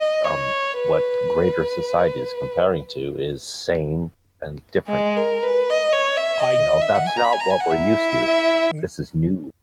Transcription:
Already playing: D#5
0.24 C#5
0.83 B4
4.88 G#3
5.17 A#4
5.43 B4
5.70 D#5
5.93 C#5
6.17 E5
6.39 D#5
6.82 E5
6.95 F#5
7.07 G#5
7.17 A#5
7.24 B5
7.33 G#5
7.40 A#5
7.50 G#5
7.60 F#5
7.71 E4 E5

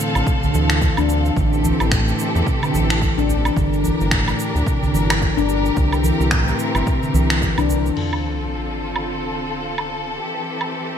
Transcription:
Already playing: D3 C4 A4 F5
0.00 shaker
0.15 A1, low woodblock, shaker
0.27 C3, kick, shaker
0.43 D3, udu, shaker
0.54 D2 E3, shaker
0.70 finger snap, shaker
0.82 kick, shaker
0.97 D2 D4, low woodblock, shaker
1.09 shaker
1.25 shaker
1.36 A1 D3 E3 C4 G4 A4, kick, shaker
1.53 shaker
1.64 E3, udu, shaker
1.80 A1, low woodblock, shaker
1.92 A2, finger snap, kick, shaker
2.08 shaker
2.19 shaker
2.35 E2, shaker
2.46 C3, kick, shaker
2.62 D3, low woodblock, shaker
2.73 A1 E3, udu, shaker
2.90 finger snap, shaker
3.01 kick, shaker
3.18 A1 D4, shaker
3.29 udu, shaker
3.45 low woodblock, shaker
3.56 G1 D3 D4 G4 A#4, kick, shaker
3.73 shaker
3.84 E3, udu, shaker
4.01 G1, shaker
4.11 A2, finger snap, kick, shaker
4.28 low woodblock, shaker
4.39 shaker
4.55 D2, shaker
4.67 C3, kick, shaker
4.83 D3, udu, shaker
4.94 G1 E3, shaker
5.10 finger snap, low woodblock, shaker
5.22 kick, shaker
5.37 G1 D4, shaker
5.49 shaker
5.65 shaker
5.76 C2 D3 E3 C4, kick, shaker
5.92 low woodblock, shaker
6.04 E3, udu, shaker
6.20 C2, shaker
6.31 A2, finger snap, kick, shaker
6.48 shaker
6.59 shaker
6.75 G1, low woodblock, shaker
6.87 C3, kick, shaker
7.03 D3, shaker
7.14 C2 E3, udu, shaker
7.30 finger snap, shaker
7.42 kick, shaker
7.58 C2 D4, low woodblock, shaker
7.70 udu, shaker
7.86 shaker
7.97 D3 C4 F4 A4, crash, sub drop
8.13 low woodblock
8.96 low woodblock
9.78 low woodblock
10.17 E3 C4 G4
10.61 low woodblock

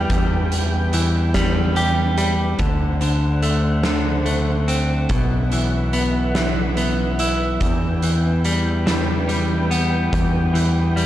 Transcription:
Already playing: E3 G3 E4 G4 B4 G5
0.10 E2, kick, closed hi-hat
0.52 closed hi-hat
0.93 E3, closed hi-hat
1.34 G3, kick, snare, closed hi-hat
1.76 G4, closed hi-hat
2.17 G3, closed hi-hat
2.59 D2 D3 D4 C5 F#5, kick, closed hi-hat
3.01 D3, closed hi-hat
3.42 A3, closed hi-hat
3.83 D3, snare, closed hi-hat
4.26 A3, closed hi-hat
4.68 C4, closed hi-hat
5.09 B1 B2 B3 B4 E5 F#5, kick, closed hi-hat
5.52 E3, closed hi-hat
5.93 B3, closed hi-hat
6.35 E3, snare, closed hi-hat
6.77 B3, closed hi-hat
7.19 E4, closed hi-hat
7.60 E2 E3 E4 B4 G5, kick, closed hi-hat
8.02 E3, closed hi-hat
8.44 G3, closed hi-hat
8.86 E3, snare, closed hi-hat
9.28 G3, closed hi-hat
9.71 B3, closed hi-hat
10.13 E2, kick, closed hi-hat
10.54 E3, closed hi-hat
10.96 G3, closed hi-hat

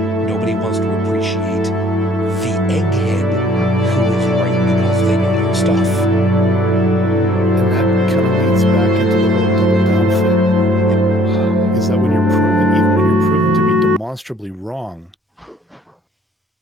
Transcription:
Already playing: G2 F#3 A3 E4 A4 E5
2.64 B2
2.70 D5
7.15 C5
8.08 A3
12.02 D4
12.97 E3 F#4
13.73 D4

